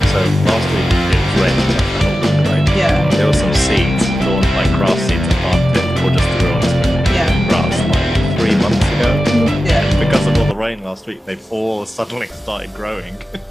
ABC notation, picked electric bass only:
X:1
M:4/4
L:1/8
Q:1/4=137
K:C
V:1 name="Picked electric bass" clef=bass
G,,, G,,, F,,,2 F,, G,,, C,,2 | G,,, G,,, G,,, G,,, G,,, B,,, G,, D,, | C,, C,, C,, C,, C,, E,, C, E,, | F,,, F,,, F,,, F,,, F,,, A,,, F,, F,,, |
E,,, E,,, E,,, E,,, E,,, G,,, E,, E,,, | G,,, G,,, G,,, G,,, G,,, B,,, G,, G,,, |]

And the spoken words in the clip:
So last week it was raining like the whole week, right? Yeah. There were some seeds, lawn like grass seeds I planted or just threw onto the Yeah. grass like three months ago. Mm, yeah. And because of all the rain last week, they've all suddenly started growing.